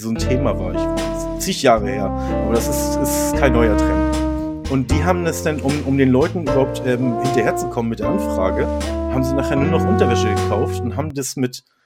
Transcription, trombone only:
0.74 1.48 E4 medium
1.82 2.61 C4 medium
2.60 3.40 D4 medium
3.39 4.67 D#4 medium
7.03 7.74 F4 medium
8.09 8.81 D4 medium
8.81 8.88 D4 soft
8.86 9.66 E4 medium
9.64 10.91 F#4 medium

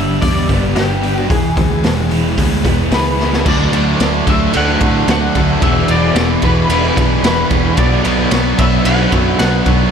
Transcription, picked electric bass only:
0.00 0.20 G1 medium
0.23 0.47 E2 medium
0.49 0.74 G1 medium
0.76 1.26 G1 medium
1.30 1.55 E1 medium
1.57 1.82 D2 medium
1.85 2.09 E1 medium
2.12 2.36 E1 medium
2.38 2.63 D2 medium
2.65 2.90 E1 medium
2.91 3.42 C#2 medium
3.46 3.66 D2 loud
3.73 3.93 D2 loud
4.00 4.20 D2 medium
4.28 4.47 D2 medium
4.56 4.75 D2 loud
4.81 5.01 A2 medium
5.08 5.28 D2 medium
5.35 5.55 D2 medium
5.62 5.82 E1 medium
5.90 6.09 E1 medium
6.15 6.36 E1 medium
6.43 6.63 E1 medium
6.70 6.90 E1 medium
6.97 7.17 B1 loud
7.23 7.44 E1 medium
7.51 7.71 E1 medium
7.78 7.98 B1 loud
8.05 8.25 B1 medium
8.32 8.52 B1 loud
8.59 8.79 B1 medium
8.85 9.05 B1 medium
9.13 9.32 F#2 medium
9.40 9.60 B1 loud
9.66 9.86 B1 medium

